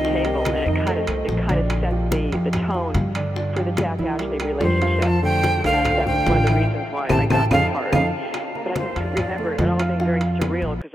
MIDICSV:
0, 0, Header, 1, 6, 480
1, 0, Start_track
1, 0, Tempo, 415225
1, 46, Time_signature, 4, 2, 24, 8
1, 12503, End_track
2, 0, Start_track
2, 0, Title_t, "Flute"
2, 0, Program_c, 0, 73
2, 0, Note_on_c, 0, 75, 76
2, 1203, Note_off_c, 0, 75, 0
2, 5337, Note_on_c, 0, 72, 88
2, 5815, Note_on_c, 0, 81, 103
2, 5832, Note_off_c, 0, 72, 0
2, 6045, Note_off_c, 0, 81, 0
2, 6052, Note_on_c, 0, 79, 112
2, 6496, Note_off_c, 0, 79, 0
2, 6531, Note_on_c, 0, 77, 101
2, 6975, Note_off_c, 0, 77, 0
2, 7015, Note_on_c, 0, 79, 116
2, 7684, Note_off_c, 0, 79, 0
2, 8212, Note_on_c, 0, 81, 90
2, 8363, Note_off_c, 0, 81, 0
2, 8449, Note_on_c, 0, 81, 97
2, 8601, Note_off_c, 0, 81, 0
2, 8694, Note_on_c, 0, 77, 89
2, 8844, Note_off_c, 0, 77, 0
2, 9171, Note_on_c, 0, 77, 83
2, 9323, Note_off_c, 0, 77, 0
2, 10142, Note_on_c, 0, 72, 67
2, 10377, Note_on_c, 0, 74, 76
2, 10394, Note_off_c, 0, 72, 0
2, 11091, Note_off_c, 0, 74, 0
2, 12503, End_track
3, 0, Start_track
3, 0, Title_t, "Upright piano"
3, 0, Program_c, 1, 0
3, 48, Note_on_c, 1, 51, 84
3, 50, Note_on_c, 1, 63, 80
3, 53, Note_on_c, 1, 75, 81
3, 244, Note_off_c, 1, 51, 0
3, 245, Note_off_c, 1, 63, 0
3, 247, Note_off_c, 1, 75, 0
3, 292, Note_on_c, 1, 55, 73
3, 296, Note_on_c, 1, 67, 70
3, 301, Note_on_c, 1, 70, 75
3, 683, Note_off_c, 1, 55, 0
3, 685, Note_off_c, 1, 67, 0
3, 688, Note_off_c, 1, 70, 0
3, 772, Note_on_c, 1, 51, 82
3, 777, Note_on_c, 1, 63, 71
3, 778, Note_on_c, 1, 75, 82
3, 966, Note_off_c, 1, 51, 0
3, 969, Note_off_c, 1, 63, 0
3, 970, Note_off_c, 1, 75, 0
3, 1016, Note_on_c, 1, 57, 66
3, 1017, Note_on_c, 1, 69, 74
3, 1021, Note_on_c, 1, 72, 71
3, 1208, Note_off_c, 1, 57, 0
3, 1209, Note_off_c, 1, 69, 0
3, 1211, Note_off_c, 1, 72, 0
3, 1247, Note_on_c, 1, 57, 62
3, 1248, Note_on_c, 1, 69, 72
3, 1254, Note_on_c, 1, 72, 68
3, 1640, Note_off_c, 1, 57, 0
3, 1640, Note_off_c, 1, 69, 0
3, 1644, Note_off_c, 1, 72, 0
3, 1724, Note_on_c, 1, 50, 85
3, 1732, Note_on_c, 1, 62, 81
3, 1734, Note_on_c, 1, 74, 82
3, 2118, Note_off_c, 1, 50, 0
3, 2123, Note_off_c, 1, 62, 0
3, 2124, Note_off_c, 1, 74, 0
3, 2212, Note_on_c, 1, 53, 78
3, 2214, Note_on_c, 1, 65, 72
3, 2216, Note_on_c, 1, 67, 68
3, 2603, Note_off_c, 1, 53, 0
3, 2604, Note_off_c, 1, 65, 0
3, 2605, Note_off_c, 1, 67, 0
3, 2684, Note_on_c, 1, 53, 65
3, 2688, Note_on_c, 1, 65, 64
3, 2690, Note_on_c, 1, 67, 69
3, 3078, Note_off_c, 1, 53, 0
3, 3080, Note_off_c, 1, 65, 0
3, 3082, Note_off_c, 1, 67, 0
3, 3171, Note_on_c, 1, 53, 68
3, 3172, Note_on_c, 1, 65, 64
3, 3177, Note_on_c, 1, 67, 72
3, 3562, Note_off_c, 1, 53, 0
3, 3563, Note_off_c, 1, 65, 0
3, 3566, Note_off_c, 1, 67, 0
3, 3648, Note_on_c, 1, 50, 87
3, 3652, Note_on_c, 1, 62, 89
3, 3655, Note_on_c, 1, 74, 78
3, 3843, Note_off_c, 1, 50, 0
3, 3846, Note_off_c, 1, 62, 0
3, 3848, Note_off_c, 1, 74, 0
3, 3885, Note_on_c, 1, 50, 81
3, 3889, Note_on_c, 1, 62, 84
3, 3891, Note_on_c, 1, 74, 85
3, 4082, Note_off_c, 1, 50, 0
3, 4084, Note_off_c, 1, 62, 0
3, 4085, Note_off_c, 1, 74, 0
3, 4130, Note_on_c, 1, 53, 77
3, 4134, Note_on_c, 1, 65, 77
3, 4136, Note_on_c, 1, 67, 72
3, 4522, Note_off_c, 1, 53, 0
3, 4524, Note_off_c, 1, 65, 0
3, 4525, Note_off_c, 1, 67, 0
3, 4613, Note_on_c, 1, 52, 79
3, 4615, Note_on_c, 1, 64, 84
3, 4618, Note_on_c, 1, 76, 84
3, 4807, Note_off_c, 1, 52, 0
3, 4808, Note_off_c, 1, 64, 0
3, 4810, Note_off_c, 1, 76, 0
3, 4847, Note_on_c, 1, 55, 66
3, 4849, Note_on_c, 1, 67, 73
3, 4855, Note_on_c, 1, 70, 70
3, 5043, Note_off_c, 1, 55, 0
3, 5044, Note_off_c, 1, 67, 0
3, 5048, Note_off_c, 1, 70, 0
3, 5085, Note_on_c, 1, 55, 66
3, 5089, Note_on_c, 1, 67, 70
3, 5093, Note_on_c, 1, 70, 72
3, 5479, Note_off_c, 1, 55, 0
3, 5481, Note_off_c, 1, 67, 0
3, 5484, Note_off_c, 1, 70, 0
3, 5566, Note_on_c, 1, 53, 81
3, 5568, Note_on_c, 1, 65, 84
3, 5573, Note_on_c, 1, 77, 87
3, 5959, Note_off_c, 1, 53, 0
3, 5961, Note_off_c, 1, 65, 0
3, 5964, Note_off_c, 1, 77, 0
3, 6043, Note_on_c, 1, 57, 70
3, 6047, Note_on_c, 1, 69, 69
3, 6049, Note_on_c, 1, 72, 77
3, 6438, Note_off_c, 1, 57, 0
3, 6441, Note_off_c, 1, 69, 0
3, 6442, Note_off_c, 1, 72, 0
3, 6529, Note_on_c, 1, 57, 66
3, 6533, Note_on_c, 1, 69, 71
3, 6533, Note_on_c, 1, 72, 72
3, 6921, Note_off_c, 1, 57, 0
3, 6924, Note_off_c, 1, 69, 0
3, 6924, Note_off_c, 1, 72, 0
3, 7007, Note_on_c, 1, 57, 65
3, 7010, Note_on_c, 1, 69, 76
3, 7013, Note_on_c, 1, 72, 69
3, 7400, Note_off_c, 1, 57, 0
3, 7402, Note_off_c, 1, 69, 0
3, 7404, Note_off_c, 1, 72, 0
3, 7486, Note_on_c, 1, 52, 78
3, 7491, Note_on_c, 1, 64, 78
3, 7492, Note_on_c, 1, 76, 81
3, 7683, Note_off_c, 1, 52, 0
3, 7686, Note_off_c, 1, 64, 0
3, 7687, Note_off_c, 1, 76, 0
3, 8199, Note_on_c, 1, 69, 76
3, 8200, Note_on_c, 1, 67, 81
3, 8203, Note_on_c, 1, 64, 78
3, 8355, Note_off_c, 1, 69, 0
3, 8356, Note_off_c, 1, 67, 0
3, 8358, Note_off_c, 1, 64, 0
3, 8444, Note_on_c, 1, 64, 91
3, 8445, Note_on_c, 1, 67, 85
3, 8446, Note_on_c, 1, 69, 77
3, 8599, Note_off_c, 1, 64, 0
3, 8599, Note_off_c, 1, 67, 0
3, 8600, Note_off_c, 1, 69, 0
3, 8685, Note_on_c, 1, 65, 92
3, 8686, Note_on_c, 1, 69, 100
3, 8687, Note_on_c, 1, 63, 95
3, 8839, Note_off_c, 1, 65, 0
3, 8839, Note_off_c, 1, 69, 0
3, 8840, Note_off_c, 1, 63, 0
3, 9166, Note_on_c, 1, 63, 100
3, 9166, Note_on_c, 1, 65, 91
3, 9168, Note_on_c, 1, 69, 93
3, 9320, Note_off_c, 1, 63, 0
3, 9320, Note_off_c, 1, 65, 0
3, 9321, Note_off_c, 1, 69, 0
3, 9887, Note_on_c, 1, 58, 70
3, 9890, Note_on_c, 1, 70, 64
3, 9894, Note_on_c, 1, 82, 67
3, 10280, Note_off_c, 1, 58, 0
3, 10282, Note_off_c, 1, 70, 0
3, 10284, Note_off_c, 1, 82, 0
3, 10369, Note_on_c, 1, 65, 71
3, 10369, Note_on_c, 1, 77, 65
3, 10373, Note_on_c, 1, 89, 62
3, 10761, Note_off_c, 1, 65, 0
3, 10761, Note_off_c, 1, 77, 0
3, 10764, Note_off_c, 1, 89, 0
3, 10849, Note_on_c, 1, 57, 66
3, 10849, Note_on_c, 1, 69, 69
3, 10856, Note_on_c, 1, 81, 67
3, 11241, Note_off_c, 1, 57, 0
3, 11241, Note_off_c, 1, 69, 0
3, 11245, Note_off_c, 1, 81, 0
3, 11325, Note_on_c, 1, 65, 62
3, 11326, Note_on_c, 1, 77, 74
3, 11329, Note_on_c, 1, 89, 74
3, 11522, Note_off_c, 1, 65, 0
3, 11522, Note_off_c, 1, 77, 0
3, 11525, Note_off_c, 1, 89, 0
3, 11565, Note_on_c, 1, 53, 80
3, 11568, Note_on_c, 1, 65, 77
3, 11574, Note_on_c, 1, 77, 81
3, 11959, Note_off_c, 1, 53, 0
3, 11960, Note_off_c, 1, 65, 0
3, 11964, Note_off_c, 1, 77, 0
3, 12044, Note_on_c, 1, 59, 60
3, 12049, Note_on_c, 1, 71, 62
3, 12051, Note_on_c, 1, 83, 64
3, 12438, Note_off_c, 1, 59, 0
3, 12441, Note_off_c, 1, 71, 0
3, 12442, Note_off_c, 1, 83, 0
3, 12503, End_track
4, 0, Start_track
4, 0, Title_t, "Trombone"
4, 0, Program_c, 2, 57
4, 0, Note_on_c, 2, 48, 61
4, 1197, Note_off_c, 2, 48, 0
4, 5322, Note_on_c, 2, 43, 81
4, 5800, Note_on_c, 2, 53, 94
4, 5818, Note_off_c, 2, 43, 0
4, 6034, Note_off_c, 2, 53, 0
4, 6041, Note_on_c, 2, 50, 87
4, 6490, Note_off_c, 2, 50, 0
4, 6524, Note_on_c, 2, 50, 75
4, 6972, Note_off_c, 2, 50, 0
4, 7005, Note_on_c, 2, 50, 88
4, 7680, Note_off_c, 2, 50, 0
4, 8203, Note_on_c, 2, 48, 94
4, 8319, Note_off_c, 2, 48, 0
4, 8441, Note_on_c, 2, 48, 94
4, 8558, Note_off_c, 2, 48, 0
4, 8682, Note_on_c, 2, 49, 96
4, 8798, Note_off_c, 2, 49, 0
4, 9160, Note_on_c, 2, 49, 85
4, 9277, Note_off_c, 2, 49, 0
4, 12503, End_track
5, 0, Start_track
5, 0, Title_t, "Upright bass"
5, 0, Program_c, 3, 32
5, 0, Note_on_c, 3, 36, 92
5, 693, Note_off_c, 3, 36, 0
5, 761, Note_on_c, 3, 41, 81
5, 1209, Note_off_c, 3, 41, 0
5, 1242, Note_on_c, 3, 36, 74
5, 1466, Note_off_c, 3, 36, 0
5, 1483, Note_on_c, 3, 34, 94
5, 2614, Note_off_c, 3, 34, 0
5, 2683, Note_on_c, 3, 41, 84
5, 3358, Note_off_c, 3, 41, 0
5, 3402, Note_on_c, 3, 43, 95
5, 4534, Note_off_c, 3, 43, 0
5, 4605, Note_on_c, 3, 36, 83
5, 5279, Note_off_c, 3, 36, 0
5, 5324, Note_on_c, 3, 41, 94
5, 6455, Note_off_c, 3, 41, 0
5, 6521, Note_on_c, 3, 36, 82
5, 7197, Note_off_c, 3, 36, 0
5, 7241, Note_on_c, 3, 33, 91
5, 7690, Note_off_c, 3, 33, 0
5, 8199, Note_on_c, 3, 33, 92
5, 8381, Note_off_c, 3, 33, 0
5, 8440, Note_on_c, 3, 33, 92
5, 8621, Note_off_c, 3, 33, 0
5, 8680, Note_on_c, 3, 41, 88
5, 8861, Note_off_c, 3, 41, 0
5, 9159, Note_on_c, 3, 41, 96
5, 9341, Note_off_c, 3, 41, 0
5, 10357, Note_on_c, 3, 41, 80
5, 11035, Note_off_c, 3, 41, 0
5, 11080, Note_on_c, 3, 41, 91
5, 12212, Note_off_c, 3, 41, 0
5, 12276, Note_on_c, 3, 34, 87
5, 12503, Note_off_c, 3, 34, 0
5, 12503, End_track
6, 0, Start_track
6, 0, Title_t, "Drums"
6, 55, Note_on_c, 9, 60, 71
6, 55, Note_on_c, 9, 63, 31
6, 170, Note_off_c, 9, 60, 0
6, 170, Note_off_c, 9, 63, 0
6, 285, Note_on_c, 9, 65, 71
6, 294, Note_on_c, 9, 63, 35
6, 401, Note_off_c, 9, 65, 0
6, 409, Note_off_c, 9, 63, 0
6, 524, Note_on_c, 9, 65, 91
6, 532, Note_on_c, 9, 75, 61
6, 534, Note_on_c, 9, 60, 59
6, 535, Note_on_c, 9, 63, 98
6, 639, Note_off_c, 9, 65, 0
6, 647, Note_off_c, 9, 75, 0
6, 650, Note_off_c, 9, 60, 0
6, 650, Note_off_c, 9, 63, 0
6, 773, Note_on_c, 9, 60, 32
6, 778, Note_on_c, 9, 63, 34
6, 889, Note_off_c, 9, 60, 0
6, 893, Note_off_c, 9, 63, 0
6, 1004, Note_on_c, 9, 65, 68
6, 1013, Note_on_c, 9, 60, 62
6, 1017, Note_on_c, 9, 63, 31
6, 1119, Note_off_c, 9, 65, 0
6, 1128, Note_off_c, 9, 60, 0
6, 1132, Note_off_c, 9, 63, 0
6, 1242, Note_on_c, 9, 65, 91
6, 1249, Note_on_c, 9, 60, 34
6, 1250, Note_on_c, 9, 75, 66
6, 1253, Note_on_c, 9, 63, 33
6, 1357, Note_off_c, 9, 65, 0
6, 1365, Note_off_c, 9, 60, 0
6, 1366, Note_off_c, 9, 75, 0
6, 1369, Note_off_c, 9, 63, 0
6, 1488, Note_on_c, 9, 60, 61
6, 1488, Note_on_c, 9, 61, 76
6, 1493, Note_on_c, 9, 63, 35
6, 1604, Note_off_c, 9, 60, 0
6, 1604, Note_off_c, 9, 61, 0
6, 1609, Note_off_c, 9, 63, 0
6, 1724, Note_on_c, 9, 65, 62
6, 1728, Note_on_c, 9, 60, 76
6, 1736, Note_on_c, 9, 63, 72
6, 1840, Note_off_c, 9, 65, 0
6, 1843, Note_off_c, 9, 60, 0
6, 1851, Note_off_c, 9, 63, 0
6, 1964, Note_on_c, 9, 65, 92
6, 1967, Note_on_c, 9, 75, 63
6, 1968, Note_on_c, 9, 60, 61
6, 1976, Note_on_c, 9, 63, 32
6, 2080, Note_off_c, 9, 65, 0
6, 2083, Note_off_c, 9, 75, 0
6, 2084, Note_off_c, 9, 60, 0
6, 2092, Note_off_c, 9, 63, 0
6, 2206, Note_on_c, 9, 60, 35
6, 2212, Note_on_c, 9, 63, 34
6, 2321, Note_off_c, 9, 60, 0
6, 2328, Note_off_c, 9, 63, 0
6, 2445, Note_on_c, 9, 60, 60
6, 2448, Note_on_c, 9, 63, 97
6, 2448, Note_on_c, 9, 65, 69
6, 2561, Note_off_c, 9, 60, 0
6, 2563, Note_off_c, 9, 63, 0
6, 2564, Note_off_c, 9, 65, 0
6, 2687, Note_on_c, 9, 60, 31
6, 2687, Note_on_c, 9, 65, 64
6, 2691, Note_on_c, 9, 63, 36
6, 2802, Note_off_c, 9, 60, 0
6, 2803, Note_off_c, 9, 65, 0
6, 2807, Note_off_c, 9, 63, 0
6, 2925, Note_on_c, 9, 65, 93
6, 2927, Note_on_c, 9, 60, 67
6, 2928, Note_on_c, 9, 75, 55
6, 2933, Note_on_c, 9, 63, 34
6, 2933, Note_on_c, 9, 64, 82
6, 3041, Note_off_c, 9, 65, 0
6, 3042, Note_off_c, 9, 60, 0
6, 3043, Note_off_c, 9, 75, 0
6, 3048, Note_off_c, 9, 63, 0
6, 3048, Note_off_c, 9, 64, 0
6, 3170, Note_on_c, 9, 63, 36
6, 3171, Note_on_c, 9, 60, 36
6, 3286, Note_off_c, 9, 63, 0
6, 3287, Note_off_c, 9, 60, 0
6, 3404, Note_on_c, 9, 65, 72
6, 3408, Note_on_c, 9, 60, 62
6, 3408, Note_on_c, 9, 61, 74
6, 3408, Note_on_c, 9, 63, 83
6, 3520, Note_off_c, 9, 65, 0
6, 3523, Note_off_c, 9, 60, 0
6, 3523, Note_off_c, 9, 61, 0
6, 3524, Note_off_c, 9, 63, 0
6, 3642, Note_on_c, 9, 65, 87
6, 3651, Note_on_c, 9, 63, 31
6, 3651, Note_on_c, 9, 75, 59
6, 3758, Note_off_c, 9, 65, 0
6, 3766, Note_off_c, 9, 63, 0
6, 3767, Note_off_c, 9, 75, 0
6, 3889, Note_on_c, 9, 60, 68
6, 3892, Note_on_c, 9, 63, 32
6, 4004, Note_off_c, 9, 60, 0
6, 4008, Note_off_c, 9, 63, 0
6, 4121, Note_on_c, 9, 65, 66
6, 4134, Note_on_c, 9, 63, 36
6, 4237, Note_off_c, 9, 65, 0
6, 4249, Note_off_c, 9, 63, 0
6, 4359, Note_on_c, 9, 65, 91
6, 4370, Note_on_c, 9, 60, 58
6, 4372, Note_on_c, 9, 63, 96
6, 4372, Note_on_c, 9, 75, 58
6, 4474, Note_off_c, 9, 65, 0
6, 4486, Note_off_c, 9, 60, 0
6, 4488, Note_off_c, 9, 63, 0
6, 4488, Note_off_c, 9, 75, 0
6, 4609, Note_on_c, 9, 60, 34
6, 4612, Note_on_c, 9, 63, 36
6, 4725, Note_off_c, 9, 60, 0
6, 4728, Note_off_c, 9, 63, 0
6, 4845, Note_on_c, 9, 65, 69
6, 4848, Note_on_c, 9, 60, 60
6, 4853, Note_on_c, 9, 63, 36
6, 4960, Note_off_c, 9, 65, 0
6, 4964, Note_off_c, 9, 60, 0
6, 4968, Note_off_c, 9, 63, 0
6, 5083, Note_on_c, 9, 65, 90
6, 5091, Note_on_c, 9, 75, 66
6, 5093, Note_on_c, 9, 60, 35
6, 5093, Note_on_c, 9, 63, 37
6, 5198, Note_off_c, 9, 65, 0
6, 5207, Note_off_c, 9, 75, 0
6, 5208, Note_off_c, 9, 63, 0
6, 5209, Note_off_c, 9, 60, 0
6, 5324, Note_on_c, 9, 66, 77
6, 5328, Note_on_c, 9, 60, 60
6, 5328, Note_on_c, 9, 61, 79
6, 5333, Note_on_c, 9, 63, 34
6, 5440, Note_off_c, 9, 66, 0
6, 5443, Note_off_c, 9, 60, 0
6, 5443, Note_off_c, 9, 61, 0
6, 5449, Note_off_c, 9, 63, 0
6, 5568, Note_on_c, 9, 65, 66
6, 5683, Note_off_c, 9, 65, 0
6, 5805, Note_on_c, 9, 60, 70
6, 5807, Note_on_c, 9, 65, 90
6, 5808, Note_on_c, 9, 75, 60
6, 5813, Note_on_c, 9, 63, 31
6, 5920, Note_off_c, 9, 60, 0
6, 5922, Note_off_c, 9, 65, 0
6, 5924, Note_off_c, 9, 75, 0
6, 5929, Note_off_c, 9, 63, 0
6, 6047, Note_on_c, 9, 60, 33
6, 6052, Note_on_c, 9, 63, 36
6, 6163, Note_off_c, 9, 60, 0
6, 6168, Note_off_c, 9, 63, 0
6, 6283, Note_on_c, 9, 65, 69
6, 6285, Note_on_c, 9, 60, 60
6, 6292, Note_on_c, 9, 63, 94
6, 6399, Note_off_c, 9, 65, 0
6, 6401, Note_off_c, 9, 60, 0
6, 6408, Note_off_c, 9, 63, 0
6, 6524, Note_on_c, 9, 60, 30
6, 6524, Note_on_c, 9, 65, 63
6, 6534, Note_on_c, 9, 63, 35
6, 6639, Note_off_c, 9, 60, 0
6, 6639, Note_off_c, 9, 65, 0
6, 6649, Note_off_c, 9, 63, 0
6, 6759, Note_on_c, 9, 60, 61
6, 6767, Note_on_c, 9, 65, 91
6, 6768, Note_on_c, 9, 75, 58
6, 6772, Note_on_c, 9, 63, 38
6, 6772, Note_on_c, 9, 64, 84
6, 6875, Note_off_c, 9, 60, 0
6, 6882, Note_off_c, 9, 65, 0
6, 6884, Note_off_c, 9, 75, 0
6, 6887, Note_off_c, 9, 63, 0
6, 6887, Note_off_c, 9, 64, 0
6, 7003, Note_on_c, 9, 60, 38
6, 7014, Note_on_c, 9, 63, 34
6, 7014, Note_on_c, 9, 64, 70
6, 7118, Note_off_c, 9, 60, 0
6, 7129, Note_off_c, 9, 63, 0
6, 7129, Note_off_c, 9, 64, 0
6, 7243, Note_on_c, 9, 60, 66
6, 7243, Note_on_c, 9, 61, 80
6, 7243, Note_on_c, 9, 65, 70
6, 7243, Note_on_c, 9, 66, 79
6, 7253, Note_on_c, 9, 63, 88
6, 7358, Note_off_c, 9, 60, 0
6, 7358, Note_off_c, 9, 61, 0
6, 7358, Note_off_c, 9, 65, 0
6, 7358, Note_off_c, 9, 66, 0
6, 7369, Note_off_c, 9, 63, 0
6, 7479, Note_on_c, 9, 65, 92
6, 7488, Note_on_c, 9, 75, 65
6, 7493, Note_on_c, 9, 63, 32
6, 7594, Note_off_c, 9, 65, 0
6, 7603, Note_off_c, 9, 75, 0
6, 7608, Note_off_c, 9, 63, 0
6, 8200, Note_on_c, 9, 65, 101
6, 8201, Note_on_c, 9, 60, 84
6, 8206, Note_on_c, 9, 75, 90
6, 8208, Note_on_c, 9, 63, 105
6, 8316, Note_off_c, 9, 60, 0
6, 8316, Note_off_c, 9, 65, 0
6, 8322, Note_off_c, 9, 75, 0
6, 8324, Note_off_c, 9, 63, 0
6, 8441, Note_on_c, 9, 60, 85
6, 8442, Note_on_c, 9, 63, 101
6, 8444, Note_on_c, 9, 65, 93
6, 8444, Note_on_c, 9, 75, 89
6, 8556, Note_off_c, 9, 60, 0
6, 8558, Note_off_c, 9, 63, 0
6, 8560, Note_off_c, 9, 65, 0
6, 8560, Note_off_c, 9, 75, 0
6, 8680, Note_on_c, 9, 65, 102
6, 8682, Note_on_c, 9, 60, 87
6, 8682, Note_on_c, 9, 63, 103
6, 8686, Note_on_c, 9, 75, 92
6, 8796, Note_off_c, 9, 65, 0
6, 8797, Note_off_c, 9, 60, 0
6, 8797, Note_off_c, 9, 63, 0
6, 8801, Note_off_c, 9, 75, 0
6, 9162, Note_on_c, 9, 60, 88
6, 9162, Note_on_c, 9, 65, 107
6, 9164, Note_on_c, 9, 75, 94
6, 9166, Note_on_c, 9, 63, 102
6, 9277, Note_off_c, 9, 65, 0
6, 9278, Note_off_c, 9, 60, 0
6, 9280, Note_off_c, 9, 75, 0
6, 9281, Note_off_c, 9, 63, 0
6, 9640, Note_on_c, 9, 60, 67
6, 9642, Note_on_c, 9, 65, 83
6, 9645, Note_on_c, 9, 75, 64
6, 9648, Note_on_c, 9, 63, 31
6, 9756, Note_off_c, 9, 60, 0
6, 9757, Note_off_c, 9, 65, 0
6, 9760, Note_off_c, 9, 75, 0
6, 9763, Note_off_c, 9, 63, 0
6, 9886, Note_on_c, 9, 60, 34
6, 9888, Note_on_c, 9, 63, 33
6, 10002, Note_off_c, 9, 60, 0
6, 10004, Note_off_c, 9, 63, 0
6, 10121, Note_on_c, 9, 65, 59
6, 10124, Note_on_c, 9, 63, 91
6, 10127, Note_on_c, 9, 60, 51
6, 10237, Note_off_c, 9, 65, 0
6, 10239, Note_off_c, 9, 63, 0
6, 10243, Note_off_c, 9, 60, 0
6, 10360, Note_on_c, 9, 65, 66
6, 10363, Note_on_c, 9, 63, 32
6, 10366, Note_on_c, 9, 60, 27
6, 10476, Note_off_c, 9, 65, 0
6, 10478, Note_off_c, 9, 63, 0
6, 10482, Note_off_c, 9, 60, 0
6, 10599, Note_on_c, 9, 65, 93
6, 10604, Note_on_c, 9, 60, 61
6, 10604, Note_on_c, 9, 75, 63
6, 10608, Note_on_c, 9, 63, 29
6, 10608, Note_on_c, 9, 64, 85
6, 10714, Note_off_c, 9, 65, 0
6, 10720, Note_off_c, 9, 60, 0
6, 10720, Note_off_c, 9, 75, 0
6, 10723, Note_off_c, 9, 63, 0
6, 10723, Note_off_c, 9, 64, 0
6, 10845, Note_on_c, 9, 60, 34
6, 10849, Note_on_c, 9, 63, 31
6, 10961, Note_off_c, 9, 60, 0
6, 10964, Note_off_c, 9, 63, 0
6, 11080, Note_on_c, 9, 65, 66
6, 11080, Note_on_c, 9, 66, 74
6, 11083, Note_on_c, 9, 60, 61
6, 11083, Note_on_c, 9, 61, 77
6, 11085, Note_on_c, 9, 63, 80
6, 11196, Note_off_c, 9, 65, 0
6, 11196, Note_off_c, 9, 66, 0
6, 11199, Note_off_c, 9, 60, 0
6, 11199, Note_off_c, 9, 61, 0
6, 11200, Note_off_c, 9, 63, 0
6, 11323, Note_on_c, 9, 65, 84
6, 11325, Note_on_c, 9, 75, 63
6, 11329, Note_on_c, 9, 63, 31
6, 11439, Note_off_c, 9, 65, 0
6, 11440, Note_off_c, 9, 75, 0
6, 11445, Note_off_c, 9, 63, 0
6, 11558, Note_on_c, 9, 60, 64
6, 11563, Note_on_c, 9, 63, 28
6, 11673, Note_off_c, 9, 60, 0
6, 11678, Note_off_c, 9, 63, 0
6, 11802, Note_on_c, 9, 65, 73
6, 11804, Note_on_c, 9, 63, 35
6, 11918, Note_off_c, 9, 65, 0
6, 11920, Note_off_c, 9, 63, 0
6, 12038, Note_on_c, 9, 60, 55
6, 12040, Note_on_c, 9, 65, 83
6, 12042, Note_on_c, 9, 63, 84
6, 12042, Note_on_c, 9, 75, 58
6, 12153, Note_off_c, 9, 60, 0
6, 12156, Note_off_c, 9, 65, 0
6, 12158, Note_off_c, 9, 63, 0
6, 12158, Note_off_c, 9, 75, 0
6, 12276, Note_on_c, 9, 60, 29
6, 12282, Note_on_c, 9, 63, 33
6, 12391, Note_off_c, 9, 60, 0
6, 12397, Note_off_c, 9, 63, 0
6, 12503, End_track
0, 0, End_of_file